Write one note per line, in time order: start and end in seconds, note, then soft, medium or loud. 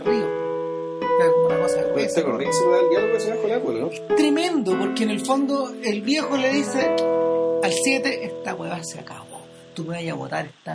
0.05 1.45 E3 soft
0.05 0.97 G#4 medium
1.02 1.47 B4 medium
1.49 2.92 B3 soft
1.49 2.93 D4 soft
1.49 2.41 C#5 medium
2.45 2.94 B4 medium
2.97 4.66 E3 soft
2.97 4.06 A4 medium
4.10 4.67 G#4 medium
4.70 6.78 A3 soft
4.70 6.51 C4 soft
4.70 6.66 F#4 medium
6.20 10.51 E2 soft
6.35 10.51 B2 soft
6.51 10.51 G#3 soft
6.67 10.51 B3 soft
6.81 10.51 E4 soft